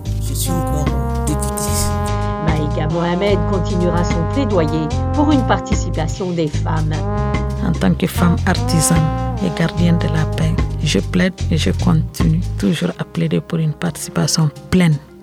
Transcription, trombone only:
X:1
M:4/4
L:1/16
Q:"Swing 16ths" 1/4=74
K:Fm
V:1 name="Trombone" clef=bass
z2 C2 B,2 A,8 F,2 | A,2 A,4 B,2 C6 z2 | z2 A,4 z2 B,2 C4 A, A,- | A,4- A, z8 z3 |]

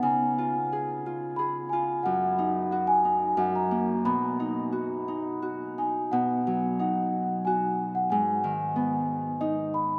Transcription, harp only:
X:1
M:3/4
L:1/8
Q:1/4=90
K:B
V:1 name="Harp"
C, ^E G E G E | F,, D F D F,, A, | B,, D F D F D | B,, F, D2 F2 |
G,, D, B,2 D2 |]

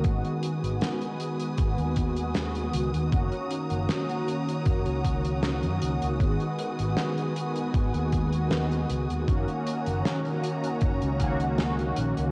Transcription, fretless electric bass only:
X:1
M:4/4
L:1/16
Q:1/4=78
K:F#
V:1 name="Fretless electric bass" clef=bass
G,,, z2 G,,, z4 G,,, D,,4- D,, C,, D,, | z3 F,,, z4 F,,, C,,4 F,, C,, C,, | G,,, z2 G,,, z4 G,,, D,,4- D,, C,, D,, | F,,, z2 F,,, z4 F,,, C,,4- C,, A,,, C,, |]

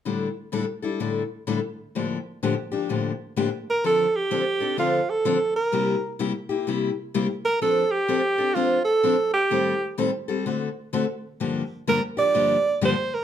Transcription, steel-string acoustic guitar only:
X:1
M:4/4
L:1/8
Q:"Swing" 1/4=127
K:Dm
V:1 name="Steel-string acoustic guitar"
[A,,D,G,DEA] z [A,,D,G,DEA] [G,DEA] [A,,D,G,DEA] z [A,,D,G,DEA] z | [A,,D,F,B,DG] z [A,,D,F,B,DG] [F,B,DG] [A,,D,F,B,DG] z [A,,D,F,B,DG] z | [D,F,CDA] z [D,F,CDA] [CDA] [D,F,CDA] z [D,F,CDA] z | [C,G,B,EG] z [C,G,B,EG] [B,EG] [C,G,B,EG] z [C,G,B,EG] z |
[F,CDA] z [F,CDA] [CDA] [F,CDA] z [F,CDA] z | [A,,_E,G,CGA] z [A,,E,G,CGA] [G,CGA] [D,A,C^FA] z [D,A,CFA] z | [G,,D,F,B,DG] z [G,,D,F,B,DG] [F,B,DG] [G,,D,F,B,DG] z [G,,D,F,B,DG] z |]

